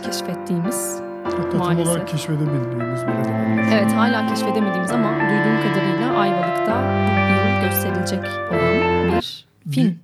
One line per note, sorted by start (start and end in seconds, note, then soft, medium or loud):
0.00 1.20 G1 soft
0.00 1.20 G2 medium
0.00 0.04 G3 medium
0.00 0.04 F4 medium
0.00 0.04 C5 medium
0.00 0.49 C5 medium
0.04 0.49 G3 medium
0.04 0.49 F4 medium
0.64 1.09 G3 medium
0.64 1.09 F4 medium
0.64 1.09 D5 medium
1.25 3.03 F1 medium
1.25 3.04 F2 medium
1.25 1.70 F3 medium
1.25 1.70 E4 medium
1.25 1.70 D5 medium
1.85 2.30 F3 medium
1.85 2.30 E4 soft
1.85 2.30 D5 medium
2.47 2.92 F3 medium
2.47 2.92 E4 medium
2.47 2.92 D5 medium
2.80 3.51 E5 medium
3.07 4.85 A1 soft
3.07 4.85 A2 medium
3.07 4.52 A2 medium
3.07 3.53 A3 medium
3.07 4.85 C4 medium
3.07 3.53 E4 medium
3.07 3.53 C5 medium
3.58 4.02 D5 medium
3.68 4.13 A3 soft
3.68 4.13 E4 soft
3.68 4.13 C5 soft
4.01 4.31 C5 medium
4.27 4.73 A3 medium
4.27 4.73 E4 soft
4.27 4.73 G4 medium
4.32 4.61 C5 medium
4.62 4.91 D5 medium
4.87 6.65 D2 medium
4.87 6.32 D3 medium
4.87 6.66 D3 soft
4.87 5.34 F3 medium
4.87 6.11 E4 medium
4.87 5.33 E4 medium
4.87 5.34 D5 medium
4.87 5.21 E5 medium
5.20 6.36 A5 medium
5.49 5.94 F3 soft
5.49 5.94 E4 medium
5.49 5.93 D5 medium
6.10 6.54 F3 medium
6.10 6.70 F4 medium
6.10 6.54 D5 medium
6.10 6.55 E5 medium
6.43 7.16 E5 medium
6.69 8.47 G1 medium
6.69 8.14 G2 medium
6.69 8.47 G2 medium
6.69 7.14 G3 medium
6.69 7.14 F4 medium
6.69 8.20 G4 loud
6.69 7.14 C5 medium
7.17 7.58 D5 medium
7.29 7.74 G3 medium
7.29 7.74 F4 soft
7.29 7.74 C5 medium
7.64 8.18 C5 medium
7.89 8.34 G3 medium
7.89 8.34 F4 medium
7.89 8.34 C5 medium
8.23 8.53 D5 medium
8.49 9.21 F1 soft
8.49 9.21 F2 medium
8.49 9.21 F2 soft
8.49 8.96 F3 medium
8.49 8.96 E4 medium
8.49 9.12 A4 loud
8.49 8.96 D5 medium
8.53 8.83 E5 medium
8.82 9.21 A5 medium
9.11 9.21 F3 soft
9.11 9.21 F4 medium
9.11 9.21 C5 medium
9.11 9.21 E5 soft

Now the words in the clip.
keşfettiğimiz Hatta tam Maalesef. olarak keşfedebildiğimiz bile denebilir Evet an. hala keşfedemediğimiz ama duyduğum kadarıyla Ayvalık'ta bu yıl gösterilecek olan bir film.